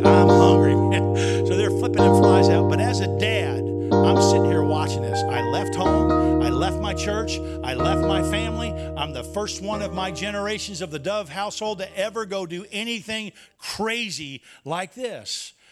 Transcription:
<<
  \new Staff \with { instrumentName = "FM electric piano" } { \time 4/4 \key g \minor \tempo 4 = 124 <d' f' g' bes'>8 <d' f' g' bes'>2 r4. | <d' f' g' bes'>8 <d' f' g' bes'>2 r4. | <d' f' g' bes'>8 <d' f' g' bes'>2 g''8 bes''4 | <ees' f' bes' ees''>8 <ees' f' bes' ees''>2 r4. |
<ees' f' bes' ees''>8 <ees' f' bes' ees''>2 r4. | <ees' g' c'' d''>8 <ees' g' c'' d''>2 r4. | <ees' g' c'' d''>8 <ees' g' c'' d''>2 r8 <a' d''>8 <d'' g''>8 | }
  \new Staff \with { instrumentName = "FM electric piano" } { \clef bass \time 4/4 \key g \minor g,1 | g,1 | g,1 | <ees, ees>1 |
<ees, ees>1 | <ees, ees>1 | <ees, ees>1 | }
>>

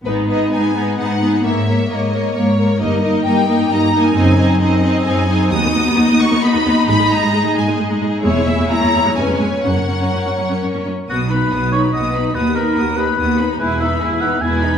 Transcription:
<<
  \new Staff \with { instrumentName = "Violin section" } { \time 3/4 \key gis \minor \tempo 4 = 132 b'8 dis''8 gis''4 fis''4 | e''4 dis''4 cis''4 | dis''4 g''4 \tuplet 3/2 { ais''4 gis''8~ } | gis''4 dis''4 gis''4 |
\key b \major dis'''4. cis'''8 b''4 | b''8 ais''4 gis''8 r4 | cis''8 e''8 ais''4 gis''4 | fis''2 r4 |
dis'''8 b''8 dis'''8 b''8 dis'''8 b''8 | dis'''8 b''8 dis'''8 b''8 dis'''8 b''8 | gis''8 b''8 gis''8 b''8 gis''8 b''8 | }
  \new Staff \with { instrumentName = "Oboe" } { \time 3/4 \key gis \minor r2. | r2. | r2. | r2. |
\key b \major r2. | r2. | r2. | r2. |
fis'8 b'4 cis''8 dis''4 | b'8 ais'4 b'4 r8 | b'8 e''4 fis''8 gis''4 | }
  \new Staff \with { instrumentName = "Violin section" } { \time 3/4 \key gis \minor << { b'8 b'8 b'8 b'8 b'8 b'8 | cis''8 cis''8 cis''8 cis''8 cis''8 cis''8 | dis''8 dis''8 dis''8 dis''8 dis''8 dis''8 | dis''8 dis''8 dis''8 dis''8 dis''8 dis''8 |
\key b \major dis''2.~ | dis''2. | cis''2.~ | cis''2~ cis''8 r8 |
fis'8 b'8 fis'8 b'8 fis'8 b'8 | fis'8 b'8 fis'8 b'8 fis'8 b'8 | gis'8 b'8 gis'8 b'8 gis'8 b'8 | } \\ { gis'8 gis'8 gis'8 gis'8 gis'8 gis'8 | ais'8 ais'8 ais'8 ais'8 ais'8 ais'8 | ais'8 ais'8 ais'8 ais'8 ais'8 ais'8 | gis'8 gis'8 gis'8 gis'8 gis'8 gis'8 |
fis'2. | gis'2.~ | gis'2 b'4 | ais'2~ ais'8 r8 |
r2. | r2. | r2. | } >> }
  \new Staff \with { instrumentName = "Viola section" } { \time 3/4 \key gis \minor << { dis'8 dis'8 dis'8 dis'8 dis'8 dis'8 | ais8 ais8 ais8 ais8 ais8 ais8 | dis'8 dis'8 dis'8 dis'8 dis'8 dis'8 | dis'8 dis'8 dis'8 dis'8 dis'8 dis'8 |
\key b \major dis'2.~ | dis'2. | e'2 cis'4~ | cis'2~ cis'8 r8 |
r2. | r2. | r2. | } \\ { b8 b8 b8 b8 b8 b8 | ais8 ais8 ais8 ais8 ais8 ais8 | ais8 ais8 ais8 ais8 ais8 ais8 | bis8 bis8 bis8 bis8 bis8 bis8 |
b16 b16 b16 b16 b16 b16 b16 b16 b16 b16 b16 r16 | gis16 gis16 gis16 gis16 gis16 gis16 gis16 gis16 gis16 gis16 gis16 r16 | gis16 gis16 gis16 gis16 gis16 gis16 gis16 gis16 gis16 gis16 gis16 r16 | cis'16 cis'16 cis'16 cis'16 cis'16 cis'16 cis'16 cis'16 cis'16 cis'16 cis'16 r16 |
b8 dis'8 b8 dis'8 b8 dis'8 | b8 dis'8 b8 dis'8 b8 dis'8 | e'8 dis'8 e'8 dis'8 e'8 dis'8 | } >> }
  \new Staff \with { instrumentName = "Cello section" } { \clef bass \time 3/4 \key gis \minor gis,4 gis,4 gis,4 | gis,4 gis,4 gis,4 | g,4 g,4 g,4 | fis,4 fis,4 fis,4 |
\key b \major dis,16 dis,16 dis,16 dis,16 dis,16 dis,16 dis,16 dis,16 dis,16 dis,16 dis,16 r16 | gis,16 gis,16 gis,16 gis,16 gis,16 gis,16 gis,16 gis,16 gis,16 gis,16 gis,16 r16 | e,16 e,16 e,16 e,16 e,16 e,16 e,16 e,16 eis,16 eis,16 eis,16 r16 | fis,16 fis,16 fis,16 fis,16 fis,16 fis,16 fis,16 fis,16 fis,16 fis,16 fis,16 r16 |
b,4 b,4 b,4 | dis,4 dis,4 dis,4 | e,4 e,4 e,4 | }
  \new Staff \with { instrumentName = "Double bass section" } { \clef bass \time 3/4 \key gis \minor gis,,4 r2 | gis,,4 r2 | g,,4 r2 | fis,,4 r2 |
\key b \major dis,16 r2 r8. | gis,,16 r2 r8. | e,,16 r4. r16 eis,,16 r8. | fis,,16 r2 r8. |
b,,4 b,,4 b,,4 | dis,4 dis,4 dis,4 | e,,4 e,,4 e,,4 | }
>>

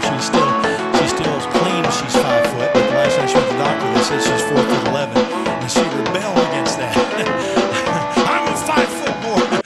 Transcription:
<<
  \new Staff \with { instrumentName = "Upright piano" } { \time 4/4 \key a \major \tempo 4 = 199 <cis'' e'' a''>8 <cis'' e'' a''>8 <cis'' e'' a''>8 <cis'' e'' a''>8 <cis'' e'' a''>8 <cis'' e'' a''>8 <cis'' e'' a''>8 <cis'' e'' a''>8 | <b' e'' gis''>8 <e'' gis''>8 <b' e'' gis''>8 <b' e'' gis''>8 <b' e'' gis''>8 <b' e'' gis''>8 <b' e'' gis''>8 <b' gis''>8 | <b' e'' gis''>8 <b' e''>8 <b' e'' gis''>8 <b' gis''>8 <b' e'' gis''>8 <b' e'' gis''>8 <b' e'' fis''>8 <b' e'' gis''>8 | <cis'' e'' a''>8 <cis'' e'' a''>8 <cis'' e'' a''>8 <cis'' e'' a''>8 <cis'' e'' a''>8 <cis'' e'' a''>8 <cis'' e'' a''>8 <cis'' e'' a''>8 |
<cis'' e'' a''>8 <cis'' e'' a''>8 <cis'' e'' a''>8 <cis'' e'' a''>8 <cis'' e'' a''>8 <cis'' e'' a''>8 <cis'' e'' fis''>8 <cis'' e'' a''>8 | <cis'' e'' a''>8 <cis'' e'' a''>8 <cis'' e'' a''>8 <cis'' e'' a''>8 <cis'' e'' a''>8 <cis'' e'' a''>8 <cis'' e'' a''>8 <cis'' e'' a''>8 | <b' e'' gis''>8 <b' gis''>8 <b' gis''>8 <b' e'' gis''>8 <b' e'' gis''>8 <b' e'' gis''>8 <b' e'' gis''>8 <b' gis''>8 | <b' e'' gis''>8 <b' e'' gis''>8 <b' e'' gis''>8 <b' e'' gis''>8 <b' e'' gis''>8 <b' e'' gis''>8 <b' gis''>8 <b' e'' gis''>8 | }
  \new Staff \with { instrumentName = "Tenor saxophone" } { \time 4/4 \key a \major gis'8 r8 cis''4 a'8 fis'8 e'8 fis'8 | cis'8 b8 fis8 b8 b8 r4 d''8 | r8 d''8 c''8 d''8 c''8 g'8 c''8 g'8 | e'8 g'8 e'8 a'2 r8 |
r4. fis8 e8 r8 e8 a8 | fis8 e8 e2 r8 a8 | c'8 g4 c'8 d'4 d'4~ | d'4 r2 r8 g8 | }
  \new Staff \with { instrumentName = "Steel-string acoustic guitar" } { \time 4/4 \key a \major << { r4 <e a cis' e'>8 <cis' e'>8 r4 <e a cis' e'>8 <cis' e'>8 | r4 <d gis b e'>8 <b e'>8 r4 <d gis b e'>8 <b e'>8 | r4 <d gis b e'>8 <b e'>8 r4 <d gis b e'>8 <b e'>8 | r4 <e a cis' e'>8 <cis' e'>8 r4 <e a cis' e'>8 <cis' e'>8 |
r4 <e a cis' e'>8 <cis' e'>8 r4 <e a cis' e'>8 <cis' e'>8 | r4 <e a cis' e'>8 <cis' e'>8 r4 <e a cis' e'>8 <cis' e'>8 | r4 <d gis b e'>8 <b e'>8 r4 <d gis b e'>8 <b e'>8 | r4 <d gis b e'>8 <b e'>8 r4 <d gis b e'>8 <b e'>8 | } \\ { a,2 e,2 | e,2 b,2 | e,2 b,2 | a,2 e,2 |
a,2 e,2 | a,2 r2 | e,2 b,2 | e,2 b,2 | } >> }
  \new Staff \with { instrumentName = "Clean electric guitar" } { \clef bass \time 4/4 \key a \major <a, e>8 <a, e>8 <a, fis>8 <a, fis>8 <a, e>8 <a, e>8 <a, e>8 <a, e>8 | <e, b,>8 <e, b,>8 <e, cis>8 <e, cis>8 <e, b,>8 <e, b,>8 <e, b,>8 <e, b,>8 | <e, b,>8 <e, b,>8 <e, cis>8 <e, cis>8 <e, b,>8 <e, b,>8 <e, b,>8 <e, b,>8 | <a, e>8 <a, e>8 <a, fis>8 <a, fis>8 <a, e>8 <a, e>8 <a, e>8 <a, e>8 |
r1 | r1 | r1 | r1 | }
  \new Staff \with { instrumentName = "Upright bass" } { \clef bass \time 4/4 \key a \major a,,4. r8 gis,,8 r8 fis,,8 r8 | e,,4. r8 b,,4. r8 | e,,8 r8 d,8 r8 cis,8 r8 b,,8 r8 | a,,4. r8 e,,4. r8 |
a,,4. r8 e,,4. r8 | a,,4. r8 e,,4. r8 | e,,4. r8 b,,4. r8 | e,,4. r8 b,,4. r8 | }
  \new DrumStaff \with { instrumentName = "Drums" } \drummode { \time 4/4 <bd cymr>8 cymr8 <cymr sn>8 cymr8 <bd cymr>8 cymr8 <cymr sn>8 cymr8 | <bd cymr>8 cymr8 <cymr sn>8 cymr8 <bd cymr>8 cymr8 <cymr sn>8 cymr8 | <bd cymr>8 cymr8 <cymr sn>8 cymr8 <bd cymr>8 cymr8 <cymr sn>8 cymr8 | <bd cymr>8 cymr8 <cymr sn>8 cymr8 <bd sn>4 sn8 sn8 |
<bd cymr>8 cymr8 <cymr sn>8 cymr8 <bd cymr>8 cymr8 <cymr sn>8 cymr8 | <bd cymr>8 cymr8 <cymr sn>8 cymr8 <bd cymr>8 cymr8 <cymr sn>8 cymr8 | <bd cymr>8 cymr8 <cymr sn>8 cymr8 <bd cymr>8 cymr8 <cymr sn>8 cymr8 | <bd cymr>8 cymr8 <cymr sn>8 cymr8 <bd cymr>8 cymr8 <cymr sn>8 sn8 | }
>>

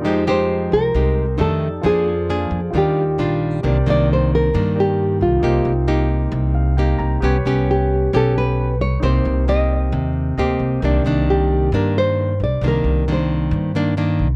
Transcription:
<<
  \new Staff \with { instrumentName = "Grand piano" } { \time 4/4 \key ees \major \tempo 4 = 134 << { r1 | r1 | \key c \minor r1 | r2 r8 f''8 g''8 bes''8 |
r1 | r2. ees''4 | r1 | r1 | } \\ { <ees' g' c''>2. <ees' g' a' d''>4 | <f' aes' c'' d''>2 <f' g' bes' d''>2 | <g' bes' d''>2~ <g' bes' d''>8 <g' bes' d''>4. | <ees' g' bes' c''>1 |
<g' b' cis''>1 | <ees' g' bes' c''>1 | <g' bes' d''>1~ | <g' bes' d''>1 | } >> }
  \new Staff \with { instrumentName = "Nylon-string guitar" } { \time 4/4 \key ees \major r8 c''4 bes'4. a'4 | aes'2 g'4. r8 | \key c \minor r8 d''8 c''8 bes'4 g'4 f'8~ | f'4. r2 r8 |
r4 g'4 a'8 b'4 cis''8 | c''4 ees''4. r4. | r4 g'4 bes'8 c''4 d''8 | bes'4 c''4. r4. | }
  \new Staff \with { instrumentName = "Nylon-string guitar" } { \time 4/4 \key ees \major << { <aes ees' g'>8 <aes ees' g'>4. <aes ees' g'>8 r8 <ees a d'>8 r8 | <bes d' aes'>8 r8 <bes d' aes'>8 r8 <g d' f'>8 r8 <g d' f'>4 | \key c \minor <ees bes d'>8 <ees bes d'>4. <ees bes d'>2 | <bes ees' g'>8 r8 <bes ees' g'>2 <bes ees' g'>4 |
<b cis' g'>8 <b cis' g'>4. <b cis' g'>4. r8 | <bes c' g'>4 <bes c' g'>2 <bes c' g'>4 | <ees bes d'>8 <ees bes d'>4. <ees bes d'>4. r8 | <ees bes d'>4 <ees bes d'>4. <ees bes d'>8 <ees bes d'>8 r8 | } \\ { f2 c4 r4 | f2 ees2 | c2 g,2 | c2 c2 |
r1 | c2 c2 | c2 g,2 | c2 g,2 | } >> }
  \new Staff \with { instrumentName = "Upright bass" } { \clef bass \time 4/4 \key ees \major f,4. c,8 c,4 f,4 | f,4. f,8 ees,4 bes,,4 | \key c \minor c,8 c,4. g,4. c,8 | c,8 c,4. c,4. c,8 |
c,8 c,4. b,,4. c,8 | c,8 c,4. ees,4 d,8 c,8 | c,8 c,4. g,4. c,8 | c,8 c,4. g,4. c,8 | }
>>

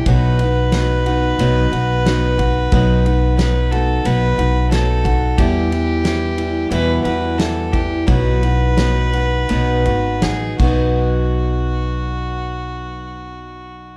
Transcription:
<<
  \new Staff \with { instrumentName = "Fiddle" } { \time 4/4 \key b \mixolydian \tempo 4 = 89 b'1~ | b'4 b'8 a'8 b'4 a'4 | g'2 b'8 b'8 a'8 g'8 | b'2. gis'8 fis'8~ |
fis'1 | }
  \new Staff \with { instrumentName = "Steel-string acoustic guitar" } { \time 4/4 \key b \mixolydian <b, fis b dis' fis'>8 <b dis' fis'>8 <fis b dis' fis'>8 <b dis' fis'>8 <b, fis b dis' fis'>8 <b dis' fis'>8 <fis b dis' fis'>8 <b dis' fis'>8 | <b, fis b dis' fis'>8 <b dis' fis'>8 <fis b dis' fis'>8 <b dis' fis'>8 <b, fis b dis' fis'>8 <b dis' fis'>8 <fis b dis' fis'>8 <b dis' fis'>8 | <e, b, e g e'>8 <e g e'>8 <e g e'>8 <e g e'>8 <e, b, e g e' fis'>8 <e g e' fis'>8 <e g e' fis'>8 <e g e'>8 | <b, fis b dis' fis'>8 <b dis' fis'>8 <fis b dis' fis'>8 <b dis' fis'>8 <b, fis b dis' fis'>8 <b dis' fis'>8 <fis b dis' fis'>8 <b, fis b dis' fis'>8~ |
<b, fis b dis' fis'>1 | }
  \new Staff \with { instrumentName = "Upright bass" } { \clef bass \time 4/4 \key b \mixolydian b,,2 b,,8 b,,4. | b,,2 b,,8 b,,4. | e,2 e,8 e,4. | b,,2 b,,8 gis,,8 a,,8 b,,8~ |
b,,1 | }
  \new DrumStaff \with { instrumentName = "Drums" } \drummode { \time 4/4 <bd cymr>8 cymr8 <cymr sn>8 cymr8 cymr8 cymr8 <cymr sn>8 <bd cymr>8 | <bd cymr>8 cymr8 <cymr sn>8 cymr8 cymr8 cymr8 <cymr sn>8 <bd cymr>8 | <bd cymr>8 cymr8 <cymr sn>8 cymr8 cymr8 cymr8 <cymr sn>8 <bd cymr>8 | <bd cymr>8 cymr8 <cymr sn>8 cymr8 cymr8 cymr8 <cymr sn>8 <cymc bd>8 |
r4 r4 r4 r4 | }
>>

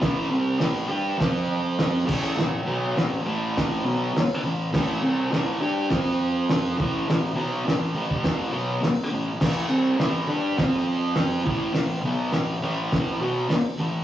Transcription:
<<
  \new Staff \with { instrumentName = "Distorted electric guitar" } { \clef bass \time 4/4 \key a \minor \tempo 4 = 102 <a, e a>8 <c g c'>8 <a, e a>8 <g d' g'>8 <f c' f'>4. <a, e a>8 | <a, e>8 <b, fis b>8 <a, e>8 <a, e a>4 <b, fis b>8 r8 <a, e>8 | <a, e a>8 <c g c'>8 <a, e a>8 <g d' g'>8 <f c' f'>4. <a, e a>8 | <a, e>8 <b, fis b>8 <a, e>8 <a, e a>4 <b, fis b>8 r8 <a, e>8 |
<a, e a>8 <c g c'>8 <a, e a>8 <g d' g'>8 <f c' f'>4. <a, e a>8 | <a, e>8 <b, fis b>8 <a, e>8 <a, e a>4 <b, fis b>8 r8 <a, e>8 | }
  \new DrumStaff \with { instrumentName = "Drums" } \drummode { \time 4/4 <hho bd sn>4 <hho sn>4 <hho bd sn>4 <hho sn>8 <cymc bd>8 | sn4 <hho sn>4 <hho bd sn>4 <hho sn>4 | <cymc bd sn>4 <hho sn>4 <hho bd sn>4 <hho sn>8 bd8 | <hho sn>4 <hho sn>8. bd16 <hho bd sn>4 <hho sn>4 |
<cymc bd sn>4 <hho sn>4 <hho bd sn>4 <hho sn>8 bd8 | <hho sn>4 <hho sn>4 <hho bd sn>4 <hho sn>4 | }
>>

